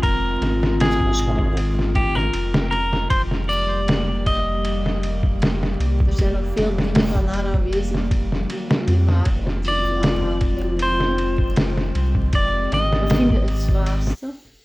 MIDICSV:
0, 0, Header, 1, 5, 480
1, 0, Start_track
1, 0, Tempo, 769231
1, 19, Time_signature, 4, 2, 24, 8
1, 8838, End_track
2, 0, Start_track
2, 0, Title_t, "Clean electric guitar"
2, 0, Program_c, 0, 27
2, 20, Note_on_c, 0, 70, 99
2, 504, Note_off_c, 0, 70, 0
2, 507, Note_on_c, 0, 68, 92
2, 1218, Note_off_c, 0, 68, 0
2, 1220, Note_on_c, 0, 67, 91
2, 1342, Note_off_c, 0, 67, 0
2, 1342, Note_on_c, 0, 70, 95
2, 1683, Note_off_c, 0, 70, 0
2, 1691, Note_on_c, 0, 70, 89
2, 1933, Note_off_c, 0, 70, 0
2, 1936, Note_on_c, 0, 72, 103
2, 2001, Note_off_c, 0, 72, 0
2, 2177, Note_on_c, 0, 74, 103
2, 2660, Note_off_c, 0, 74, 0
2, 2663, Note_on_c, 0, 75, 97
2, 5276, Note_off_c, 0, 75, 0
2, 6040, Note_on_c, 0, 74, 92
2, 6752, Note_off_c, 0, 74, 0
2, 6754, Note_on_c, 0, 72, 89
2, 7682, Note_off_c, 0, 72, 0
2, 7707, Note_on_c, 0, 74, 107
2, 7946, Note_off_c, 0, 74, 0
2, 7949, Note_on_c, 0, 75, 96
2, 8399, Note_off_c, 0, 75, 0
2, 8838, End_track
3, 0, Start_track
3, 0, Title_t, "Ambient pad"
3, 0, Program_c, 1, 92
3, 0, Note_on_c, 1, 51, 77
3, 0, Note_on_c, 1, 56, 73
3, 0, Note_on_c, 1, 60, 74
3, 0, Note_on_c, 1, 65, 93
3, 1912, Note_off_c, 1, 60, 0
3, 1914, Note_off_c, 1, 51, 0
3, 1914, Note_off_c, 1, 56, 0
3, 1914, Note_off_c, 1, 65, 0
3, 1934, Note_on_c, 1, 55, 76
3, 1935, Note_on_c, 1, 67, 87
3, 1936, Note_on_c, 1, 58, 75
3, 1939, Note_on_c, 1, 51, 80
3, 5751, Note_off_c, 1, 55, 0
3, 5752, Note_off_c, 1, 67, 0
3, 5753, Note_off_c, 1, 58, 0
3, 5754, Note_off_c, 1, 51, 0
3, 5773, Note_on_c, 1, 51, 80
3, 5774, Note_on_c, 1, 56, 75
3, 5776, Note_on_c, 1, 60, 73
3, 5777, Note_on_c, 1, 65, 92
3, 7679, Note_off_c, 1, 65, 0
3, 7705, Note_on_c, 1, 67, 90
3, 8838, Note_off_c, 1, 51, 0
3, 8838, Note_off_c, 1, 56, 0
3, 8838, Note_off_c, 1, 60, 0
3, 8838, Note_off_c, 1, 67, 0
3, 8838, End_track
4, 0, Start_track
4, 0, Title_t, "Sub bass"
4, 0, Program_c, 2, 38
4, 19, Note_on_c, 2, 29, 97
4, 231, Note_off_c, 2, 29, 0
4, 257, Note_on_c, 2, 32, 88
4, 1436, Note_off_c, 2, 32, 0
4, 1460, Note_on_c, 2, 29, 84
4, 1917, Note_off_c, 2, 29, 0
4, 1937, Note_on_c, 2, 29, 103
4, 3596, Note_off_c, 2, 29, 0
4, 3617, Note_on_c, 2, 36, 94
4, 3830, Note_off_c, 2, 36, 0
4, 3861, Note_on_c, 2, 29, 100
4, 4072, Note_off_c, 2, 29, 0
4, 4104, Note_on_c, 2, 29, 81
4, 5279, Note_off_c, 2, 29, 0
4, 5538, Note_on_c, 2, 41, 98
4, 5751, Note_off_c, 2, 41, 0
4, 5779, Note_on_c, 2, 29, 105
4, 7437, Note_off_c, 2, 29, 0
4, 7457, Note_on_c, 2, 36, 95
4, 7670, Note_off_c, 2, 36, 0
4, 7694, Note_on_c, 2, 29, 101
4, 7909, Note_off_c, 2, 29, 0
4, 7936, Note_on_c, 2, 32, 87
4, 8838, Note_off_c, 2, 32, 0
4, 8838, End_track
5, 0, Start_track
5, 0, Title_t, "Drums"
5, 20, Note_on_c, 9, 36, 108
5, 20, Note_on_c, 9, 51, 89
5, 82, Note_off_c, 9, 51, 0
5, 83, Note_off_c, 9, 36, 0
5, 261, Note_on_c, 9, 51, 66
5, 268, Note_on_c, 9, 38, 46
5, 324, Note_off_c, 9, 51, 0
5, 330, Note_off_c, 9, 38, 0
5, 393, Note_on_c, 9, 38, 55
5, 456, Note_off_c, 9, 38, 0
5, 501, Note_on_c, 9, 51, 100
5, 508, Note_on_c, 9, 38, 127
5, 564, Note_off_c, 9, 51, 0
5, 570, Note_off_c, 9, 38, 0
5, 624, Note_on_c, 9, 36, 100
5, 687, Note_off_c, 9, 36, 0
5, 742, Note_on_c, 9, 51, 67
5, 805, Note_off_c, 9, 51, 0
5, 865, Note_on_c, 9, 36, 95
5, 927, Note_off_c, 9, 36, 0
5, 980, Note_on_c, 9, 51, 85
5, 1042, Note_off_c, 9, 51, 0
5, 1116, Note_on_c, 9, 38, 38
5, 1178, Note_off_c, 9, 38, 0
5, 1218, Note_on_c, 9, 51, 68
5, 1219, Note_on_c, 9, 36, 97
5, 1281, Note_off_c, 9, 51, 0
5, 1282, Note_off_c, 9, 36, 0
5, 1350, Note_on_c, 9, 38, 39
5, 1412, Note_off_c, 9, 38, 0
5, 1457, Note_on_c, 9, 51, 88
5, 1519, Note_off_c, 9, 51, 0
5, 1587, Note_on_c, 9, 38, 109
5, 1649, Note_off_c, 9, 38, 0
5, 1700, Note_on_c, 9, 51, 69
5, 1762, Note_off_c, 9, 51, 0
5, 1828, Note_on_c, 9, 38, 49
5, 1890, Note_off_c, 9, 38, 0
5, 1937, Note_on_c, 9, 36, 104
5, 1937, Note_on_c, 9, 51, 86
5, 1999, Note_off_c, 9, 51, 0
5, 2000, Note_off_c, 9, 36, 0
5, 2067, Note_on_c, 9, 38, 40
5, 2129, Note_off_c, 9, 38, 0
5, 2179, Note_on_c, 9, 46, 82
5, 2241, Note_off_c, 9, 46, 0
5, 2421, Note_on_c, 9, 51, 99
5, 2427, Note_on_c, 9, 38, 122
5, 2483, Note_off_c, 9, 51, 0
5, 2490, Note_off_c, 9, 38, 0
5, 2660, Note_on_c, 9, 36, 90
5, 2661, Note_on_c, 9, 51, 62
5, 2722, Note_off_c, 9, 36, 0
5, 2723, Note_off_c, 9, 51, 0
5, 2900, Note_on_c, 9, 51, 88
5, 2962, Note_off_c, 9, 51, 0
5, 3032, Note_on_c, 9, 38, 46
5, 3095, Note_off_c, 9, 38, 0
5, 3141, Note_on_c, 9, 51, 71
5, 3203, Note_off_c, 9, 51, 0
5, 3264, Note_on_c, 9, 36, 99
5, 3327, Note_off_c, 9, 36, 0
5, 3381, Note_on_c, 9, 51, 89
5, 3388, Note_on_c, 9, 38, 112
5, 3444, Note_off_c, 9, 51, 0
5, 3450, Note_off_c, 9, 38, 0
5, 3512, Note_on_c, 9, 38, 47
5, 3575, Note_off_c, 9, 38, 0
5, 3622, Note_on_c, 9, 51, 68
5, 3684, Note_off_c, 9, 51, 0
5, 3745, Note_on_c, 9, 36, 103
5, 3808, Note_off_c, 9, 36, 0
5, 3860, Note_on_c, 9, 36, 108
5, 3860, Note_on_c, 9, 51, 84
5, 3923, Note_off_c, 9, 36, 0
5, 3923, Note_off_c, 9, 51, 0
5, 4103, Note_on_c, 9, 51, 67
5, 4109, Note_on_c, 9, 38, 43
5, 4165, Note_off_c, 9, 51, 0
5, 4171, Note_off_c, 9, 38, 0
5, 4233, Note_on_c, 9, 38, 57
5, 4295, Note_off_c, 9, 38, 0
5, 4337, Note_on_c, 9, 51, 100
5, 4343, Note_on_c, 9, 38, 123
5, 4399, Note_off_c, 9, 51, 0
5, 4406, Note_off_c, 9, 38, 0
5, 4464, Note_on_c, 9, 36, 94
5, 4527, Note_off_c, 9, 36, 0
5, 4577, Note_on_c, 9, 51, 64
5, 4639, Note_off_c, 9, 51, 0
5, 4705, Note_on_c, 9, 36, 98
5, 4767, Note_off_c, 9, 36, 0
5, 4821, Note_on_c, 9, 51, 86
5, 4883, Note_off_c, 9, 51, 0
5, 4957, Note_on_c, 9, 38, 38
5, 5020, Note_off_c, 9, 38, 0
5, 5061, Note_on_c, 9, 36, 92
5, 5062, Note_on_c, 9, 51, 67
5, 5124, Note_off_c, 9, 36, 0
5, 5125, Note_off_c, 9, 51, 0
5, 5193, Note_on_c, 9, 38, 39
5, 5256, Note_off_c, 9, 38, 0
5, 5302, Note_on_c, 9, 51, 87
5, 5365, Note_off_c, 9, 51, 0
5, 5433, Note_on_c, 9, 38, 107
5, 5496, Note_off_c, 9, 38, 0
5, 5539, Note_on_c, 9, 51, 72
5, 5601, Note_off_c, 9, 51, 0
5, 5669, Note_on_c, 9, 38, 50
5, 5731, Note_off_c, 9, 38, 0
5, 5774, Note_on_c, 9, 51, 92
5, 5778, Note_on_c, 9, 36, 106
5, 5836, Note_off_c, 9, 51, 0
5, 5840, Note_off_c, 9, 36, 0
5, 5907, Note_on_c, 9, 38, 37
5, 5970, Note_off_c, 9, 38, 0
5, 6019, Note_on_c, 9, 46, 82
5, 6082, Note_off_c, 9, 46, 0
5, 6259, Note_on_c, 9, 51, 96
5, 6265, Note_on_c, 9, 38, 127
5, 6321, Note_off_c, 9, 51, 0
5, 6327, Note_off_c, 9, 38, 0
5, 6495, Note_on_c, 9, 51, 70
5, 6497, Note_on_c, 9, 36, 92
5, 6557, Note_off_c, 9, 51, 0
5, 6560, Note_off_c, 9, 36, 0
5, 6734, Note_on_c, 9, 51, 84
5, 6797, Note_off_c, 9, 51, 0
5, 6865, Note_on_c, 9, 38, 47
5, 6928, Note_off_c, 9, 38, 0
5, 6978, Note_on_c, 9, 51, 66
5, 7040, Note_off_c, 9, 51, 0
5, 7103, Note_on_c, 9, 36, 95
5, 7165, Note_off_c, 9, 36, 0
5, 7216, Note_on_c, 9, 51, 83
5, 7222, Note_on_c, 9, 38, 118
5, 7278, Note_off_c, 9, 51, 0
5, 7284, Note_off_c, 9, 38, 0
5, 7348, Note_on_c, 9, 38, 45
5, 7410, Note_off_c, 9, 38, 0
5, 7458, Note_on_c, 9, 51, 69
5, 7520, Note_off_c, 9, 51, 0
5, 7581, Note_on_c, 9, 36, 104
5, 7644, Note_off_c, 9, 36, 0
5, 7692, Note_on_c, 9, 51, 90
5, 7695, Note_on_c, 9, 36, 108
5, 7755, Note_off_c, 9, 51, 0
5, 7758, Note_off_c, 9, 36, 0
5, 7937, Note_on_c, 9, 51, 72
5, 7943, Note_on_c, 9, 38, 45
5, 7999, Note_off_c, 9, 51, 0
5, 8005, Note_off_c, 9, 38, 0
5, 8065, Note_on_c, 9, 38, 53
5, 8127, Note_off_c, 9, 38, 0
5, 8173, Note_on_c, 9, 51, 92
5, 8180, Note_on_c, 9, 38, 126
5, 8236, Note_off_c, 9, 51, 0
5, 8242, Note_off_c, 9, 38, 0
5, 8301, Note_on_c, 9, 36, 93
5, 8363, Note_off_c, 9, 36, 0
5, 8410, Note_on_c, 9, 51, 67
5, 8473, Note_off_c, 9, 51, 0
5, 8540, Note_on_c, 9, 36, 97
5, 8603, Note_off_c, 9, 36, 0
5, 8651, Note_on_c, 9, 51, 84
5, 8714, Note_off_c, 9, 51, 0
5, 8780, Note_on_c, 9, 38, 36
5, 8838, Note_off_c, 9, 38, 0
5, 8838, End_track
0, 0, End_of_file